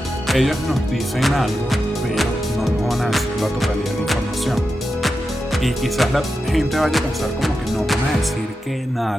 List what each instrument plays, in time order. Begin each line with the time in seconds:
Already playing: string section B3 E5 G#5 F#6
0.05 analog synth bass E1, synth arpeggio sound G#3, grand piano G#3 B3 E4 G#4, open hi-hat
0.17 analog synth bass B1, synth arpeggio sound G#4, closed hi-hat
0.29 analog synth bass E1, synth arpeggio sound G#3, kick, clap, closed hi-hat
0.41 analog synth bass E1, grand piano G#3 B3 E4 C#5, synth arpeggio sound E4, closed hi-hat
0.52 analog synth bass E1, synth arpeggio sound G#3, soft synth lead D#4, open hi-hat
0.64 analog synth bass E1, synth arpeggio sound G#4, open hi-hat
0.76 analog synth bass G#1, grand piano G#3 B3 D#4 G#4, synth arpeggio sound G#3, string section D#5 D#6, kick, closed hi-hat
0.88 analog synth bass G#1, synth arpeggio sound D#4, closed hi-hat
1.00 analog synth bass F#1, synth arpeggio sound G#3, soft synth lead F#4, open hi-hat
1.12 analog synth bass G#1, grand piano G#3 B3 D#4 G#4, synth arpeggio sound G#4, closed hi-hat
1.24 analog synth bass G#1, synth arpeggio sound G#4, kick, clap, closed hi-hat
1.36 analog synth bass G#1, synth arpeggio sound D#4, closed hi-hat
1.48 analog synth bass G#1, grand piano G#3 B3 D#4 G#4, synth arpeggio sound G#3, soft synth lead G#4, open hi-hat
1.60 analog synth bass G#1, synth arpeggio sound G#4, closed hi-hat
1.72 analog synth bass G#1, grand piano G#3 B3 D#4 F#4, synth arpeggio sound G#3, kick, clap, closed hi-hat
1.83 analog synth bass G#1, synth arpeggio sound D#4, closed hi-hat
1.95 analog synth bass G#1, grand piano G#3 B3 D#4 G#4, synth arpeggio sound G#3, soft synth lead F#4, open hi-hat
2.07 analog synth bass G#1, synth arpeggio sound G#4, closed hi-hat
2.19 analog synth bass D#1, synth arpeggio sound G#3, soft synth lead G#4, kick, clap, open hi-hat
2.31 analog synth bass D#1, grand piano G#3 B3 D#4 B4, synth arpeggio sound D#4, closed hi-hat
2.43 analog synth bass D#1, synth arpeggio sound G#3, open hi-hat
2.55 analog synth bass D#1, synth arpeggio sound G#4, closed hi-hat
2.67 analog synth bass D#2, grand piano G#3 B3 D#4 G#4, synth arpeggio sound G#3, soft synth lead G#4, string section C#6, kick, closed hi-hat
2.79 analog synth bass G#1, synth arpeggio sound D#4, closed hi-hat
2.90 analog synth bass G#1, synth arpeggio sound G#3, open hi-hat
3.02 analog synth bass G#1, grand piano G#3 B3 D#4 G#4, synth arpeggio sound G#4
3.14 analog synth bass G#1, synth arpeggio sound G#4, soft synth lead G#4, kick, clap, closed hi-hat
3.26 analog synth bass G#1, synth arpeggio sound D#4, closed hi-hat
3.38 analog synth bass G#1, grand piano G#3 B3 D#4 G#4, synth arpeggio sound G#3, open hi-hat
3.50 analog synth bass G#1, synth arpeggio sound G#4, closed hi-hat
3.62 analog synth bass G#1, grand piano G#3 B3 D#4 F#4, synth arpeggio sound G#3, soft synth lead G#4, kick, clap, closed hi-hat
3.74 analog synth bass G#1, synth arpeggio sound D#4, closed hi-hat
3.86 analog synth bass G#1, synth arpeggio sound G#3, grand piano G#3 B3 D#4 G#4, soft synth lead B4, open hi-hat
3.98 analog synth bass D#2, synth arpeggio sound G#4, closed hi-hat
4.10 analog synth bass G#1, synth arpeggio sound G#3, kick, clap, closed hi-hat
4.21 analog synth bass G#1, grand piano G#3 B3 D#4 B4, synth arpeggio sound D#4, closed hi-hat
4.33 analog synth bass G#1, synth arpeggio sound G#3, soft synth lead G#4, open hi-hat
4.45 analog synth bass G#1, synth arpeggio sound G#4, open hi-hat
4.57 analog synth bass E1, grand piano G#3 B3 E4 G#4, synth arpeggio sound G#3, string section E5 G#5 E6, kick, closed hi-hat
4.69 analog synth bass E1, synth arpeggio sound E4, closed hi-hat
4.81 analog synth bass B1, synth arpeggio sound G#3, soft synth lead B4, open hi-hat
4.93 analog synth bass E1, grand piano G#3 B3 E4 G#4, synth arpeggio sound G#4, closed hi-hat
5.05 analog synth bass E1, synth arpeggio sound G#4, kick, clap, closed hi-hat
5.17 analog synth bass E1, synth arpeggio sound E4, closed hi-hat
5.29 analog synth bass E1, grand piano G#3 B3 E4 G#4, synth arpeggio sound G#3, soft synth lead C#5, open hi-hat
5.41 analog synth bass E1, synth arpeggio sound G#4, closed hi-hat
5.53 analog synth bass E1, grand piano G#3 B3 E4 F#4, synth arpeggio sound G#3, soft synth lead B4, kick, clap, closed hi-hat
5.64 analog synth bass E1, synth arpeggio sound E4, closed hi-hat
5.76 analog synth bass E1, synth arpeggio sound G#3, grand piano G#3 B3 E4 G#4, soft synth lead G#4, open hi-hat
5.88 analog synth bass E1, synth arpeggio sound G#4, closed hi-hat
6.00 analog synth bass B1, synth arpeggio sound G#3, kick, clap, open hi-hat
6.12 analog synth bass B1, grand piano G#3 B3 E4 C#5, synth arpeggio sound E4, closed hi-hat
6.24 analog synth bass B1, synth arpeggio sound G#3, soft synth lead F#4, open hi-hat
6.36 analog synth bass B1, synth arpeggio sound G#4, closed hi-hat
6.48 analog synth bass B1, grand piano G#3 B3 E4 G#4, synth arpeggio sound G#3, soft synth lead G#4, kick, closed hi-hat
6.60 analog synth bass E1, synth arpeggio sound E4, closed hi-hat
6.71 analog synth bass E1, synth arpeggio sound G#3, soft synth lead A#4, open hi-hat
6.83 analog synth bass E1, grand piano G#3 B3 E4 G#4, synth arpeggio sound G#4, closed hi-hat
6.95 analog synth bass E1, synth arpeggio sound G#4, kick, clap, closed hi-hat
7.07 analog synth bass E1, synth arpeggio sound E4, closed hi-hat
7.19 analog synth bass E1, synth arpeggio sound G#3, grand piano G#3 B3 E4 G#4, soft synth lead G#4, open hi-hat
7.31 analog synth bass E1, synth arpeggio sound G#4, closed hi-hat
7.43 analog synth bass E1, synth arpeggio sound G#3, grand piano G#3 B3 E4 F#4, soft synth lead F#4, kick, clap, closed hi-hat
7.55 analog synth bass E1, synth arpeggio sound E4, closed hi-hat
7.67 analog synth bass E1, synth arpeggio sound G#3, soft synth lead G#4, open hi-hat
7.79 analog synth bass B1, synth arpeggio sound G#4, closed hi-hat
7.90 analog synth bass E1, synth arpeggio sound G#3, grand piano G#3 B3 E4 G#4, kick, clap, closed hi-hat
8.02 analog synth bass E1, synth arpeggio sound E4, closed hi-hat
8.14 analog synth bass G#1, string section G#3 G#4 B4 D#5 D#6, synth arpeggio sound G#3, grand piano G#3 B3 D#4 G#4, soft synth lead B4, kick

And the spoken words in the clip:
ellos nos dicen algo, pero no nos van a decir la totalidad de la información. Y quizás la gente vaya a pensar como que no van a decir que nada,